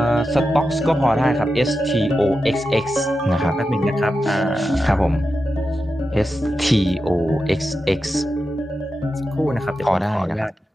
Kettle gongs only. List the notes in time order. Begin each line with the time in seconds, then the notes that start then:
Already playing: C#2
0.38 D3
0.81 D4
1.25 D4
1.68 D4
2.11 C#3
2.54 D4
2.96 C#5
3.40 D4
3.82 C#3
4.26 D4
4.69 C#4
4.74 C#2
5.14 D4
6.00 D4
6.42 D4
6.87 D4
7.29 D3
7.72 D4
8.14 D4
8.58 D4
9.02 C#3
9.47 D4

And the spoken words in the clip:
สต็อกก็พอได้ครับ S T O X X นะครับแป๊บหนึ่งนะครับครับผม S T O X X สักครู่นะครับพอได้นะครับ